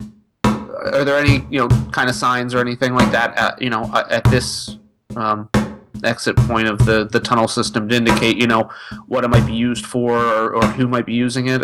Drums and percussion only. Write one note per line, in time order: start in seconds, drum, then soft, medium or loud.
0.00 cajon slap soft
0.44 cajon slap medium
0.86 cajon slap soft
1.28 cajon bass medium
1.70 cajon bass medium
2.13 cajon slap soft
2.56 cajon slap soft
3.00 cajon slap loud
3.41 cajon slap soft
3.83 cajon slap soft
3.85 cajon slap soft
4.25 cajon bass loud
4.68 cajon slap soft
5.10 cajon slap soft
5.54 cajon slap medium
5.94 cajon slap soft
6.37 cajon bass medium
6.80 cajon bass medium
7.22 cajon slap soft
7.65 cajon slap soft
8.09 cajon slap loud
8.50 cajon slap soft
8.91 cajon slap soft
9.34 cajon bass loud
9.76 cajon slap soft
10.19 cajon slap soft
10.62 cajon slap medium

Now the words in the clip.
are there any you know kind of signs or anything like that at you know at at this um, exit point of the the tunnel system to indicate you know what it might be used for or, or who might be using it?